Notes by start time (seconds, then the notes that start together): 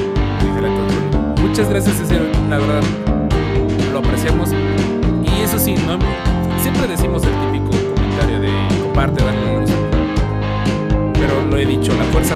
Already playing: G2 D3 G3 A#3 D4 A4
0.15 G1 G2 D3 G3 A#3 D4 A4, kick
0.39 G1 G2 D3 G3 A#3 D4 A4, kick, closed hi-hat
0.65 G2 D3 G3
0.88 G2 D3 G3 A#3 D4 A4, snare, closed hi-hat
1.12 D2 G2 D3 G3 A#3 D4 A4, kick
1.37 G#1 G#2 D#3 G#3 C4 D#4 A#4, kick, closed hi-hat
1.60 G#1 G#2 D#3 C4 D#4 A#4
1.86 G#2 D#3 G#3 C4 D#4 A#4, snare, closed hi-hat
2.10 D#2 G#2 D#3 G#3 C4 D#4 A#4, kick
2.34 G#1 G#2 D#3 G#3 C4 D#4 A#4, kick, closed hi-hat
2.58 G#2 D#3 G#3, snare
2.82 G#2 D#3 G#3 C4 D#4 A#4, snare, closed hi-hat
3.07 D2 G#2 D#3, kick
3.31 G1 G2 D#3 G3 A#3 D#4 A#4, kick, closed hi-hat
3.55 G3 A#3 D#4 A#4, kick
3.68 snare
3.79 G3 A#3, snare, closed hi-hat
3.83 D#4 A#4
4.03 G1 G3 A#3 D#4 A#4, kick
4.07 G3 A#3
4.28 G1 G2 D#3 G3 A#3 D#4 A#4, kick, closed hi-hat
4.53 G3 A#3 D#4
4.78 G3 A#3 D#4, snare, closed hi-hat
4.82 A#4
5.03 A#1 G3 A#3 D#4 A#4, kick
5.27 F1 F3 C4 F4 A4, kick, closed hi-hat
5.52 F1 F3 C4 A4
5.57 C4 F4
5.76 F3 C4, snare, closed hi-hat
5.80 F4 A4
6.01 C2 F3 C4 F4 A4, kick
6.05 C4
6.25 F1 F3 C4 F4 A4, kick, closed hi-hat
6.50 F3 C4 F4
6.75 F3 C4 F4 A4, snare, closed hi-hat
6.99 C2 F3 C4 F4 A4, kick
7.23 G1 G2 D3 G3 A#3 D4 A4, kick, closed hi-hat
7.48 G2 D3 G3 A#3 D4 A4
7.72 G2 D3 G3 A#3 D4 A4, snare, closed hi-hat
7.97 G1 G2 D3 G3, kick
8.10 snare
8.21 G1 G2 D3 G3 A#3 D4 A4, kick, closed hi-hat
8.46 G2 D3 G3
8.70 G2 D3 G3 A#3 D4 A4, snare, closed hi-hat
8.95 F1 G2 D3 G3 A#3 D4 A4, kick
9.19 G#1 G#2 D#3 G#3 C4 D#4 A#4 C5, kick, closed hi-hat
9.33 G#4
9.45 G#1 G#2 D#3 C4 D#4 A#4 C5
9.59 G#4
9.68 G#2 D#3 G#3 C4 D#4 A#4 C5, snare, closed hi-hat
9.83 G#4
9.93 D#2 G#2 D#3 G#3 C4 D#4 A#4 C5, kick
10.08 G#4
10.16 G#1 G#2 D#3 G#3 C4 D#4 A#4, kick, closed hi-hat
10.20 C5
10.32 G#4
10.42 G#2 D#3 G#3 C5
10.56 G#4
10.66 G#2 D#3 G#3 C4 D#4 A#4 C5, snare, closed hi-hat
10.81 G#4
10.90 G#1 G#2 D#3, kick
10.94 C5
11.06 G4
11.15 G1 G2 D#3 G3 A#3 D#4 A#4, kick, snare
11.27 snare
11.39 G3 A#3 D#4 A#4
11.52 kick
11.63 G3 A#3 D#4 A#4, mid tom
11.89 C2 G3 A#3 D#4 A#4, snare
12.01 snare
12.12 F1 F3 C4 D#4 A4, kick
12.26 snare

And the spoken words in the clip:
déjala todos por lo- Muchas gracias, serio, La verdad, lo apreciamos. Y eso sí, no, siempre decimos el típico comentario de comparte, darle le gusta. Pero lo he dicho, la fuerza